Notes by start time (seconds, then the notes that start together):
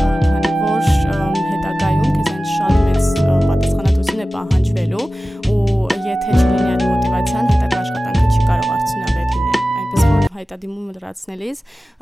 Already playing: E3 G3 D4 E4 E5 G5
0.22 muted upright bass stroke, kick, closed hi-hat
0.43 G5, cross-stick, closed hi-hat
0.67 closed hi-hat
0.87 F#1, kick, cross-stick, closed hi-hat
1.13 closed hi-hat
1.34 A5, closed hi-hat
1.60 muted upright bass stroke
1.80 G1, closed hi-hat
2.04 closed hi-hat
2.19 A5
2.24 G#5, cross-stick, closed hi-hat
2.66 F#3 C#4, kick
2.70 F#1 G#4 A4, open hi-hat
2.75 E5
2.94 E5, cross-stick, closed hi-hat
3.16 F#1, closed hi-hat
3.41 closed hi-hat
3.63 closed hi-hat
3.85 muted upright bass stroke, kick, closed hi-hat
4.07 cross-stick, closed hi-hat
4.31 closed hi-hat
4.51 A1, kick, closed hi-hat
4.77 closed hi-hat
4.99 closed hi-hat
5.24 muted upright bass stroke
5.43 A1, closed hi-hat
5.67 closed hi-hat
5.90 F#5, cross-stick, closed hi-hat
6.30 B1 B2 B3, kick
6.34 A4 C#5, open hi-hat
6.39 D5
6.58 cross-stick, closed hi-hat
6.80 G#5, closed hi-hat
7.05 A5, closed hi-hat
7.20 A5
7.26 G#5, closed hi-hat
7.49 muted upright bass stroke, kick, closed hi-hat
7.71 F#5, cross-stick, closed hi-hat
7.95 G#5, closed hi-hat
8.14 A1 A5, kick, cross-stick, closed hi-hat
8.40 closed hi-hat
8.62 closed hi-hat
8.87 muted upright bass stroke
9.07 B1, closed hi-hat
9.32 B5, closed hi-hat
9.54 cross-stick, closed hi-hat
9.94 G3 D4, kick
9.98 G1 G4 A#4 A#5, open hi-hat
10.02 F5
10.22 closed hi-hat